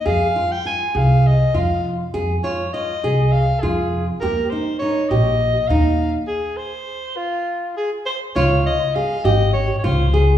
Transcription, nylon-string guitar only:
X:1
M:7/8
L:1/8
Q:1/4=101
K:Fm
V:1 name="Nylon-string guitar"
A F F A2 F2 | A F F A2 F2 | G E E G2 E2 | z6 z |
F2 A G2 F A |]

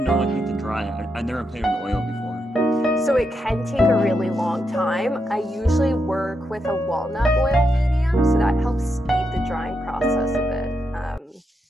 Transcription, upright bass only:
X:1
M:4/4
L:1/8
Q:"Swing" 1/4=64
K:Ebm
V:1 name="Upright bass" clef=bass
E,,3 z B,,2- (3B,, D, B,, | =A,,4 =E,,3 B,,, | =B,,,3 ^A,,, ^F,,,4 |]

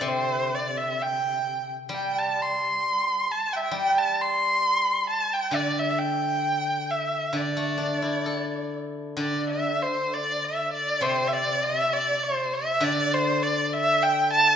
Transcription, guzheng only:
X:1
M:2/4
L:1/16
Q:1/4=66
K:none
V:1 name="Guzheng" clef=bass
[C,D,]8 | G,8 | G,8 | D,8 |
D, A, D E A4 | D,8 | C,8 | D,8 |]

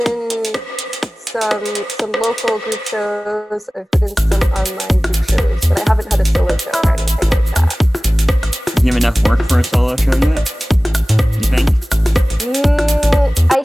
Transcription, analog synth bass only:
X:1
M:4/4
L:1/16
Q:"Swing 16ths" 1/4=124
K:Cmix
V:1 name="Analog synth bass" clef=bass
z2 A,,,3 A,,, z2 A,,,3 A,,,3 E,, z | z2 A,,,3 A,,, z8 z2 | z2 A,,,3 A,,, z2 A,,,3 A,,,3 E,, z | z2 A,,,3 A,,, z2 A,,,3 A,,,3 E,, z |
z2 A,,,3 A,,, z2 A,,,3 A,,,3 E,, z | z2 A,,,3 A,,, z2 A,,,3 A,,3 A,,,2- | A,,, z A,,,3 A,,, z2 A,,,3 A,,,3 E,, z |]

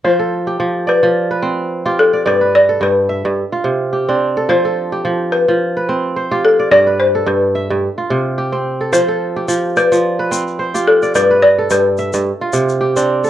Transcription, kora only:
X:1
M:4/4
L:1/16
Q:"Swing 16ths" 1/4=108
K:Flyd
V:1 name="Kora"
c A2 G3 d3 B3 z G2 d | d B2 A3 e3 F3 G D2 A | c A2 G3 z3 B3 c G2 d | d B2 A3 e3 F3 G3 A |
c A2 G3 d3 B3 c G2 d | d B2 A3 e3 F3 G D2 A |]
V:2 name="Kora" clef=bass
F,2 z2 F,2 z F,2 z C2 z F2 z | G,,2 z2 G,,2 z G,, z2 C,2 z C2 z | F,2 z2 F,2 z F,2 z C2 z F2 z | G,,2 z2 G,,2 z G,, z2 C,2 z C2 z |
F,2 z2 F,2 z F,2 z C2 z F2 z | G,,2 z2 G,,2 z G,, z2 C,2 z C2 z |]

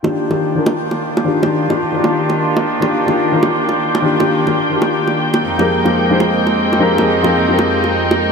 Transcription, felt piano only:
X:1
M:4/4
L:1/16
Q:1/4=173
K:Eb
V:1 name="Felt piano"
[E,DFG]3 [E,DFG]3 [E,DFB] z6 z [E,DFG]2 | [E,DFG]3 [E,DFG] z2 [E,DFG]8- [E,DFG]2 | [E,DFG]3 [E,DFG]3 [E,DFB] z6 z [E,DFG]2 | [E,DFG]3 [E,DFG] z2 [E,DFG]8 z2 |
[F,EGAB]3 [F,EGAB]3 [F,EGAc] z6 z [F,EGAB]2 | [F,EGAB]3 [F,EGAB] z2 [F,EGAB]8- [F,EGAB]2 |]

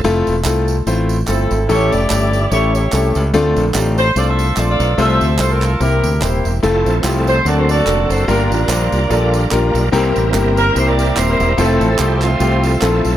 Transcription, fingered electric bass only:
X:1
M:4/4
L:1/8
Q:"Swing" 1/4=146
K:F
V:1 name="Fingered electric bass" clef=bass
F,,, E,,, C,,2 A,,,2 G,,, _A,,, | A,,, F,,, G,,,2 A,,,2 C,, ^C,, | D,, B,,, A,,,2 C,,2 B,,, =B,,, | C,, D,, C,,2 C,, D,, _E,,, =E,,, |
F,,, B,,, C,,2 D,,2 F,,, ^F,,, | G,,, A,,, B,,, C,, B,,,2 B,,, =B,,, | C,, A,,, G,,,2 C,,2 _E,,, =E,,, | F,,, A,,, C,,2 C,,2 B,,, =B,,, |]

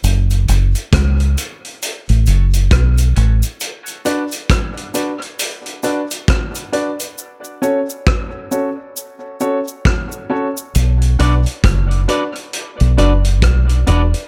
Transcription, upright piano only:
X:1
M:4/4
L:1/16
Q:"Swing 16ths" 1/4=67
K:Bm
V:1 name="Upright piano"
z2 [CFAc] z3 [CFAc] z3 [CFAc] z3 [CFAc] z | z2 [DFBd] z3 [DFBd] z3 [DFBd] z3 [DFBd] [Bd] | z2 [CFAc] z3 [CFAc] z3 [CFAc] z3 [CFAc] z | z2 [DFBd] z3 [DFBd] z3 [DFBd] z3 [DFBd] [Bd] |]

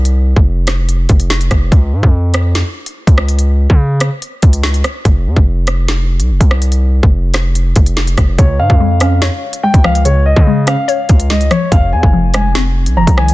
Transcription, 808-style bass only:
X:1
M:4/4
L:1/16
Q:1/4=144
K:Fm
V:1 name="808-style bass" clef=bass
C,,3 F,,,6- F,,, F,,,4 F,,,2 | D,,2 A,, F,,6 z4 D,,3- | D,,3 D,4 z3 D,,4 z2 | F,,,2 F,, F,,,8 C,, F,,, C,,3- |
C,,3 F,,,6- F,,, F,,,4 F,,,2 | D,,2 A,, F,,6 z4 D,,3- | D,,3 D,4 z3 D,,4 z2 | F,,,2 F,, F,,,8 C,, F,,, C,,3 |]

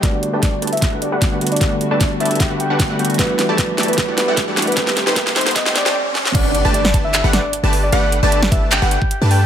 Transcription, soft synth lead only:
X:1
M:4/4
L:1/16
Q:1/4=152
K:G
V:1 name="Soft synth lead"
d2 z2 d2 z e2 z d2 z3 d- | d z2 d2 z e2 g z g2 z2 g z | B2 z2 B2 z B2 z B2 z3 B- | B z2 B2 z c z _e z d2 z4 |
d2 z2 d2 z e2 z d2 z3 d- | d z2 d2 z e z g z g2 z2 g z |]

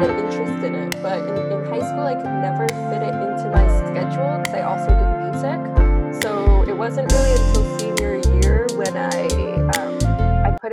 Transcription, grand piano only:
X:1
M:4/4
L:1/8
Q:"Swing 16ths" 1/4=68
K:F
V:1 name="Grand piano"
[F,CDA]8 | [F,CDA]4- [F,CDA] [F,CDA]3 | [F,CDc]8 |]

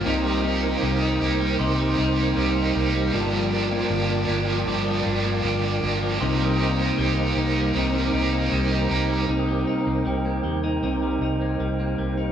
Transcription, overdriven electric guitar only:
X:1
M:4/4
L:1/8
Q:1/4=78
K:Cm
V:1 name="Overdriven electric guitar"
[C,E,B,EG] [B,EG] [E,B,EG] [B,EG] [C,E,B,EG] [B,EG] [E,B,EG] [B,EG] | [G,,D,F,B,DG] [F,B,DG] [F,B,DG] [F,B,DG] [G,,D,F,B,DG] [F,B,DG] [F,B,DG] [F,B,DG] | [C,E,B,EG] [B,EG] [E,B,EG] [B,EG] [C,E,B,EG] [B,EG] [E,B,EG] [B,EG] | z8 |]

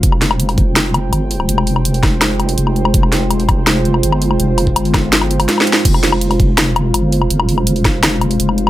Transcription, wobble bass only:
X:1
M:4/4
L:1/8
Q:1/4=165
K:Fm
V:1 name="Wobble bass" clef=bass
F,,,6 G,,,2 | F,,,6 F,,,2 | F,,,6 G,,,2 | F,,,2 G,,,4 z2 |
F,,,6 G,,,2 | F,,,6 F,,,2 |]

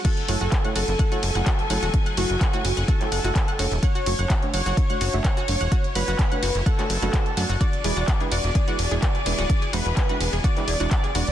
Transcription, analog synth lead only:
X:1
M:4/4
L:1/8
Q:1/4=127
K:F#m
V:1 name="Analog synth lead"
A3 A3 A2- | A F3 A4 | c3 c3 c2- | c B3 A4 |
d3 d3 d2- | d B3 d4 |]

